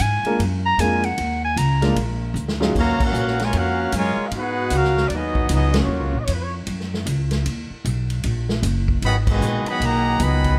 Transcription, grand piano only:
0.26 0.38 G#3 medium
0.26 0.38 A#3 medium
0.26 0.39 D4 medium
0.26 0.39 F4 medium
0.26 0.39 A#4 medium
0.79 1.01 G#3 medium
0.79 1.01 A#3 medium
0.79 1.02 D4 medium
0.79 1.02 F4 medium
0.79 1.02 A#4 medium
1.81 1.94 G#3 medium
1.81 1.95 A#3 medium
1.81 1.95 D4 medium
1.81 1.95 F4 medium
1.81 1.95 A#4 medium
2.60 2.73 F#3 medium
2.60 2.73 C#4 medium
2.60 2.73 D#4 medium
2.60 2.73 F4 medium
2.60 2.73 G#4 medium

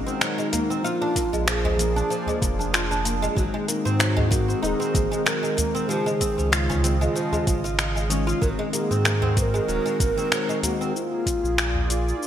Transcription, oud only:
0.07 0.20 C4 loud
0.21 0.37 F#3 loud
0.38 0.46 G#3 loud
0.53 0.68 A#3 loud
0.70 0.83 C4 medium
0.84 0.94 F4 loud
1.02 1.15 D4 loud
1.16 1.26 A#3 medium
1.33 1.46 G#3 loud
1.47 1.63 F3 loud
1.65 1.78 G#3 loud
1.79 1.94 A#3 medium
1.96 2.10 D4 loud
2.10 2.26 F3 loud
2.28 2.36 G#3 loud
2.42 2.58 A#3 loud
2.59 2.72 D4 medium
2.74 2.83 F4 loud
2.91 3.05 D4 medium
3.05 3.15 A#3 medium
3.22 3.35 G#3 loud
3.36 3.52 F#3 loud
3.54 3.67 G#3 loud
3.68 3.84 A#3 medium
3.85 3.99 C4 loud
3.99 4.15 F#3 loud
4.17 4.25 G#3 loud
4.31 4.47 A#3 loud
4.48 4.61 C4 medium
4.63 4.73 D#4 loud
4.80 4.94 C4 loud
4.94 5.04 A#3 medium
5.12 5.25 G#3 loud
5.26 5.42 F#3 loud
5.43 5.56 G#3 medium
5.57 5.73 A#3 medium
5.75 5.88 C4 loud
5.89 6.05 F3 loud
6.06 6.15 G#3 loud
6.21 6.36 C4 medium
6.38 6.51 C#4 medium
6.52 6.62 F4 loud
6.70 6.83 C#4 loud
6.84 6.94 C4 medium
7.01 7.14 G#3 loud
7.15 7.31 F3 loud
7.33 7.46 G#3 loud
7.47 7.64 G#3 medium
7.64 7.77 F4 loud
7.79 7.95 F4 medium
7.96 8.10 G#3 medium
8.10 8.27 C#4 medium
8.27 8.41 F4 loud
8.42 8.57 F#3 loud
8.59 8.67 G#3 loud
8.73 8.89 A#3 loud
8.91 9.04 C4 medium
9.05 9.21 A#3 medium
9.22 9.36 C4 loud
9.37 9.47 A#3 medium
9.54 9.67 G#3 loud
9.68 9.84 F#3 loud
9.86 9.98 G#3 loud
10.00 10.16 A#3 medium
10.18 10.31 C4 loud
10.32 10.47 F#3 loud
10.49 10.57 G#3 loud
10.64 10.79 A#3 medium
10.81 10.94 C4 medium

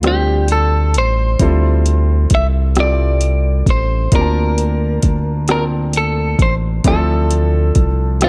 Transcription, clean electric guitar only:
0.07 0.48 G4 medium
0.52 0.97 A4 medium
0.98 2.34 C5 medium
2.35 2.46 E5 medium
2.80 3.65 D5 medium
3.70 4.15 C5 medium
4.15 5.46 A#4 medium
5.51 5.63 A#4 medium
5.97 6.42 A4 medium
6.42 6.54 C5 medium
6.88 8.19 A4 medium
8.24 8.28 F4 medium

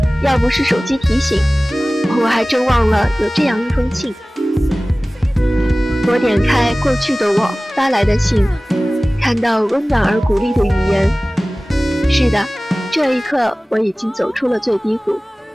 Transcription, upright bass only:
0.03 0.44 D#2 loud
0.56 0.67 E2 medium
0.90 muted upright bass stroke soft
1.04 1.29 D#2 medium
1.36 1.62 C#2 loud
2.69 2.95 D#2 loud
3.04 3.19 E2 medium
3.70 3.95 D#2 loud
4.57 4.70 C#2 medium
4.70 4.95 F#1 medium
5.03 5.28 G1 medium
5.36 5.77 G#1 loud
5.89 6.00 A#1 medium
6.23 muted upright bass stroke soft
6.37 6.62 G#1 medium
6.70 6.95 F#1 loud
8.03 8.28 G#1 loud
8.37 8.52 A#1 medium
9.03 9.29 G#1 medium
9.90 10.00 F#1 medium
10.56 10.66 D2 medium
10.70 11.11 D#2 loud
11.23 11.33 E2 medium
11.57 muted upright bass stroke soft
11.70 11.95 D#2 medium
12.03 12.28 C#2 loud

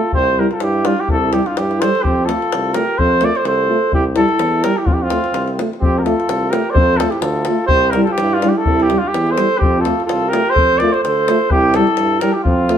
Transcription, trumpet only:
0.00 0.14 A4 medium
0.15 0.41 C5 loud
0.39 0.49 A#4 medium
0.49 0.64 A4 medium
0.49 0.54 A#4 medium
0.63 0.87 G4 medium
0.86 1.02 F4 medium
1.00 1.10 G4 medium
1.11 1.34 A4 medium
1.33 1.48 G4 medium
1.46 1.59 F4 medium
1.58 1.82 G4 medium
1.80 2.04 C5 medium
2.03 2.26 G4 medium
2.25 2.75 A4 medium
2.73 3.00 A#4 medium
2.98 3.26 C5 loud
3.24 3.38 D5 medium
3.36 3.46 C5 medium
3.48 3.91 C5 medium
3.94 4.05 G4 medium
4.16 4.65 A4 medium
4.63 4.78 A#4 medium
4.77 4.88 G4 medium
4.86 4.95 F4 medium
4.93 5.04 G4 medium
5.02 5.58 F4 medium
5.81 6.00 G4 medium
5.98 6.04 A#4 medium
6.03 6.51 A4 medium
6.50 6.72 A#4 medium
6.70 6.98 C5 loud
6.70 6.74 D5 medium
6.97 7.12 A4 medium
7.10 7.23 G4 medium
7.21 7.66 A4 medium
7.67 7.92 C5 loud
7.90 8.03 A#4 medium
8.04 8.13 A4 medium
8.12 8.35 G4 loud
8.34 8.50 F4 medium
8.49 8.59 G4 medium
8.57 8.84 A4 loud
8.82 9.00 G4 medium
8.99 9.09 F4 medium
9.08 9.33 G4 medium
9.31 9.60 C5 medium
9.58 9.82 G4 medium
9.81 10.04 A4 medium
10.05 10.30 A4 medium
10.29 10.51 A#4 loud
10.50 10.80 C5 loud
10.78 10.94 D5 loud
10.93 11.02 C5 medium
11.03 11.52 C5 medium
11.51 11.77 G4 loud
11.76 12.22 A4 loud
12.20 12.35 A#4 medium
12.33 12.43 G4 medium
12.44 12.78 F4 medium

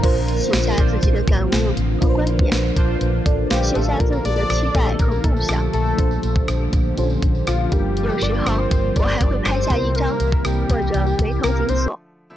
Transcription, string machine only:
0.03 3.96 D3 medium
0.03 3.96 F3 medium
0.03 3.96 A#3 medium
0.03 2.00 C4 medium
0.03 3.96 F4 medium
2.02 3.98 D4 medium
4.00 9.66 D3 medium
4.00 9.66 F3 medium
4.00 9.66 A#3 medium
4.00 5.97 F4 medium
4.00 7.68 A4 medium
5.99 7.70 G4 medium
7.72 11.88 G3 medium
7.72 9.69 F4 medium
9.70 11.88 C3 medium
9.70 11.88 E3 medium
9.70 11.88 A#3 medium
9.70 11.88 E4 medium

